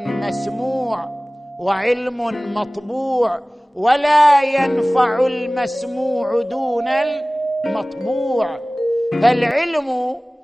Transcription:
Already playing: F5
0.05 C#3 G#3 B3
0.10 F4
2.31 G#3 B3 F4
4.29 C#5
4.58 F#3 C#4 D#4
4.62 A#4
5.39 C5
5.74 C#5
6.51 F5
6.89 D#5
7.64 C#4 D#4 A#4 C#5
8.01 C5
8.78 A#4
9.12 D#3 F#3 C#4 F4

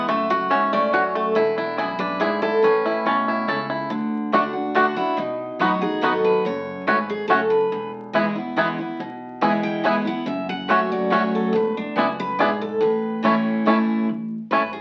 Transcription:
0.07 F#1 F#2 A3 E5
0.30 F#4 F#5
0.50 G#2 A3 C#4 F#4 C#5 E5 F#5
0.73 A3 D5
0.93 F#2 A3 F#4 C#5 F#5
1.15 A3 A4
1.35 E1 E2 E4 B4
1.58 D4 E4
1.77 F#2 B3 E4 F#4 D5 G#5
1.99 D4 B4
2.20 G#2 B3 E4 G#4 D5 G#5
2.42 E4 A4
2.62 A1 A2 C#4 B4
2.86 E4
3.05 B1 B2 A3 C#4 E4 C#5 A5
3.28 E4
3.48 C#2 C#3 A3 E4 A4 C#5 A5
3.70 E4
3.90 D2 D3
4.32 D3 A3 D4 F#4 D5 F#5
4.53 D4 F#4
4.75 D3 A3 D4 F#4 D5 F#5
4.96 D4 E4 F#4
5.17 B1 B2 D#4
5.59 A1 F#3 B3 D#4 F#4 D#5 B5
5.81 D#4 F#4 G#4
6.01 G#1 F#3 B3 D#4 F#4 A4 D#5 B5
6.24 B4
6.45 F#1 F#2 C#5
6.87 G#1 G#2 A3 C#4 F#4 B4 C#5 F#5
7.10 G#4
7.28 F#1 F#2 A3 C#4 F#4 A4 C#5 F#5
7.50 B4
7.72 E1 E2
8.13 E3 G#3 B3 E4 B4 G#5
8.35 B3 E4
8.56 E3 G#3 B3 E4 B4 G#5
8.78 B3 E4
8.99 B1 B2
9.41 E3 G#3 B3 E4 B4 G#5
9.63 G5
9.84 E3 G#3 B3 E4 B4 G#5
10.05 B3 E4 F#5
10.26 F#1 F#2 E5
10.49 F#5
10.68 F#3 A3 C#4 F#4 C#5 E5 F#5
10.92 D5
11.10 F#3 A3 C#4 F#4 C#5 F#5
11.35 A4
11.53 E1 E2 B4
11.77 D4
11.96 C#2 F#2 B3 D4 E4 F#4 D5 G#5
12.20 B4
12.39 B1 G#2 B3 D4 E4 G#4 D5 G#5
12.62 A4
12.81 A1 A2 B4
13.23 E3 A3 C#4 E4 C#5 A5
13.65 E3 A3 C#4 E4 C#5 A5
14.09 A1
14.51 G#1 A3 C#4 E4 B4 C#5 A5
14.73 G#4

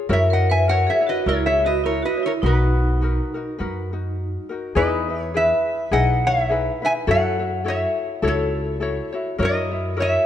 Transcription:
Already playing: C#5
0.09 F#2 E4 F#4 A#4 C#5 E5
0.13 C#5
0.30 A#4 D#5 F#5
0.50 B4 E5 G#5
0.68 E4 F#4 A#4 C#5 F#5
0.87 G#4 C#5 E5
1.01 E4 F#4 C#5
1.07 F#4 B4 D#5
1.26 C#2 E4 F#4 A#4 C#5
1.46 G#4 C#5 E5
1.58 E4 F#4 C#5
1.65 F#4 B4 D#5
1.84 E4 A#4 C#5
2.02 F#4 B4 D#5
2.17 E4 F#4 C#5
2.23 E4 C#5
2.27 A#4
2.42 B1 D#4 F#4 B4
2.46 F#4 B4
3.01 D#4 F#4 A#4 B4
3.34 D#4 F#4 A#4
3.58 F#2 D#4 F#4 A#4 B4
3.93 D#4 F#4
4.49 D#4 F#4 A#4
4.75 E2 D#4 E4 G#4 B4 D#5
5.09 D#4 E4 B4
5.22 C#5
5.34 E4 G#4 B4 E5
5.91 B1 D#4 E4 G#4 B4 D#5 F#5
6.27 C#5 E5
6.49 D#4 E4 G#4 B4
6.82 D#4 E4 B4 E5 G#5
7.07 F#2 E4 F#4 A4 C#5 F#5
7.39 E4 F#4 C#5
7.64 E4 F#4 A4 C#5 E5
7.70 C#5
8.22 C#2 E4 F#4 A4 C#5
8.28 A4 C#5
8.80 E4 F#4 A4 C#5
9.12 E4 F#4 C#5
9.38 F#2 E4 F#4 A#4 C#5
9.43 A#4 D#5
9.71 E4 F#4 C#5
9.97 E4 F#4 A#4 C#5
10.02 E5

